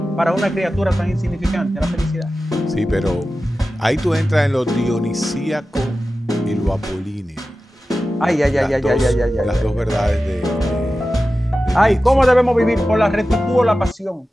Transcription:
Already playing: D#3 G3 G#3 C4 G4
0.37 snare
0.73 F#2
0.91 G2, brush sweep, snare
1.08 A#2
1.26 D#3
1.44 G3, snare
1.80 F3, snare
1.98 D#3, brush sweep, snare
2.51 D#3 F3 A3 C4 F4, snare
2.89 D3
3.05 C3, brush sweep, snare
3.43 A#2
3.59 A2, snare
3.96 G#2, snare
4.13 brush sweep, snare
4.66 F3 G#3 A#3 C#4 G#4, snare
5.21 brush sweep, snare
5.75 A#2, snare
6.29 F3 G#3 B3 D#4 G#4, brush sweep, snare
6.66 G#2
6.83 snare
7.37 brush sweep, snare
7.90 F3 G#3 A#3 D4 G#4, snare
8.28 snare
8.44 G1, brush sweep, kick, snare
8.84 A4
8.98 A1, kick, snare, hi-hat pedal
9.02 A#4
9.16 G1
9.34 F1
9.39 C5
9.52 A#1, brush sweep, kick, snare
9.89 D5, snare, ride
10.05 D2, hi-hat pedal
10.43 E3 A#3 C4 G#4, snare
10.47 D5
10.60 C2, brush sweep, kick, snare
10.65 D#5
10.96 muted upright bass stroke
11.01 E5
11.14 A#1, kick, snare, hi-hat pedal
11.53 F#5
11.67 C2, brush sweep, kick, snare
12.22 E2, kick, snare, hi-hat pedal
12.59 A3 C4 E4 F4 D5
12.76 F2 C5, brush sweep, kick, snare
12.93 E2
13.12 C2
13.30 G2 F3 A3 C4 F4 F5, kick, snare, hi-hat pedal
13.84 F2, brush sweep, kick, snare

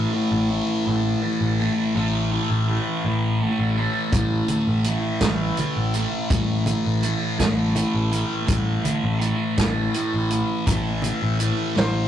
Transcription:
Already playing: A2 E3 A3
0.13 A2 E3 A3
0.31 A1
0.39 E3
0.49 A2 E3 A3
0.86 A1 A2 E3 A3
1.01 A3
1.22 A2 E3 A3
1.41 A1
1.59 A2 E3 A3
1.95 A1 A2 E3 A3
2.26 A2
2.31 A2 E3 A3
2.50 A1
2.68 A2 E3 A3
2.85 E3
3.05 A1 A2 E3 A3
3.41 A2 E3 A3
3.48 A3
3.59 A1
3.78 A2 E3 A3
4.08 A3
4.12 A1 A2 E3 A3, kick, closed hi-hat, high conga
4.31 low conga
4.48 A2 E3 A3, closed hi-hat, low conga
4.67 A1
4.71 A2
4.84 A2 E3 A3, closed hi-hat, low conga
5.21 A1 A2 E3 A3, kick, snare, closed hi-hat, high conga
5.34 E3
5.57 A2 E3 A3, closed hi-hat, low conga
5.76 A1
5.94 A2 E3 A3, closed hi-hat, low conga
6.12 low conga
6.29 A1 A2 E3 A3, kick, closed hi-hat, high conga
6.48 low conga
6.58 A3
6.66 A2 E3 A3, closed hi-hat, low conga
6.86 A1
7.03 A2 E3 A3, closed hi-hat, low conga
7.22 A2
7.39 A1 A2 E3 A3, kick, snare, closed hi-hat, high conga
7.75 A2 E3 A3, closed hi-hat, low conga
7.79 E3
7.94 A1
8.11 A2 E3 A3, closed hi-hat, low conga
8.29 low conga
8.41 A3
8.47 A1 A2 E3 A3, kick, closed hi-hat, high conga
8.84 A2 E3 A3, closed hi-hat, low conga
9.03 A1 A3
9.19 A2 E3 A3, closed hi-hat, low conga
9.57 A1 A2 E3 A3, kick, snare, closed hi-hat, high conga
9.69 A2
9.94 A2 E3 A3, closed hi-hat
10.14 A1
10.30 A2 E3 A3, closed hi-hat, low conga
10.50 low conga
10.66 A1 A2 E3 A3, kick, closed hi-hat, high conga, low conga
10.89 A3
11.02 A2 E3 A3, closed hi-hat, low conga
11.22 A1
11.39 A2 E3 A3, closed hi-hat, low conga
11.51 A3
11.76 A1 A2 E3 A3 C5, snare, high conga
11.95 low conga

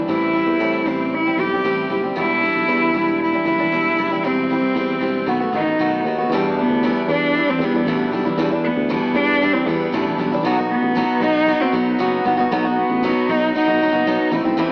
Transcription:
0.08 A1 A2 E3 G3 C4 E4
0.12 E4
0.33 E3 G3 C4 E4
0.47 E2
0.59 A2 E3 G3 C4 E4
0.85 A1 E3 G3 C4 E4
1.15 E4
1.25 G3 C4 E4
1.37 B1 E3 G3 C4 E4 G4
1.51 G3 C4 E4
1.64 A1 A2 E3 G3 C4 E4
1.89 F#1 E3 G3 C4 E4
2.03 G3 C4 E4
2.16 E1 E2 B2 E3 G3 D4 E4
2.41 E3 G3 D4 E4
2.56 B1
2.68 E2 B2 E3 G3 D4 E4
2.93 E1 E3 G3 D4 E4
3.23 E4
3.33 E3 G3 D4 E4
3.45 F#1 E3 G3 D4 E4
3.58 E3 G3 D4 E4
3.71 E1 E2 B2 E3 G3 D4 E4
3.97 F#1 E3 G3 D4 E4
4.10 E3 G3 D4 E4
4.23 E1 E3 G3 C4 E4
4.50 E3 G3 C4 E4
4.61 C2
4.75 E2 E3 G3 C4 E4
5.00 E1 E3 G3 C4 E4
5.26 B1 B2 D#3 A3 B3 F#4
5.30 B3
5.40 A3 B3 F#4
5.52 A1 D#3 A3 B3 D#4 F#4
5.66 A3 B3 F#4
5.79 B1 B2 D#3 A3 B3 F#4
6.04 D#2 D#3 A3 B3 F#4
6.18 A3 B3 F#4
6.30 E2 B2 E3 G3 D4
6.34 E4
6.59 B3
6.69 D2
6.83 E2 B2 E3 G3 D4 E4
7.08 E2 E3 G3 D4 E4
7.35 E3 G3 D4 E4
7.48 E3 G3 C4 D4 E4
7.59 E2 E3 G3 D4
7.63 B3 E4
7.74 E3 G3 D4 E4
7.85 A1 E2 B2 E3 G3 D4 E4
8.11 B1 E3 G3 D4 E4
8.25 E3 G3 D4 E4
8.38 E2 B2 E3 G3 D4 E4
8.50 E3 G3 D4 E4
8.64 B3
8.76 D2
8.89 E2 B2 E3 G3 D4 E4
9.15 E2 E3 G3 D4 E4
9.41 E3 G3 D4 E4
9.53 E3 G3 C4 D4 E4
9.66 E2 E3 G3 B3 D4 E4
9.92 A1 E2 B2 E3 G3 D4 E4
10.18 B1 E3 G3 D4 E4
10.32 E3 G3 D4 E4
10.43 B1 B2 F#3 B3 D#4 F#4
10.57 B3 D#4 F#4
10.72 B3
10.82 A1
10.95 B2 F#3 B3 D#4 F#4
11.20 B1 F#3 B3 D#4 F#4
11.46 F#3 B3 D#4 F#4
11.60 B3 C4 D#4 F#4
11.73 B1 F#3 B3 D#4 F#4
11.98 F#1 B2 F#3 B3 D#4 F#4
12.24 G1 F#3 B3 D#4 F#4
12.37 B3 D#4 F#4
12.51 B1 B2 F#3 B3 D#4 F#4
12.64 B3 D#4 F#4
12.78 B3
12.90 A1
13.03 B2 F#3 B3 D#4 F#4
13.29 B1 F#3 B3 D#4 F#4
13.54 F#3 B3 D#4 F#4
13.68 B1 B3 D#4 F#4
13.80 E1 F#3 B3 D#4 F#4
13.92 F#1 B3 D#4 F#4
14.06 B1 B2 F#3 B3 D#4 F#4
14.31 A1 E3 A3 C4 E4
14.43 B1 A3 C4 E4
14.57 A1 A2 E3 A3 C4 E4

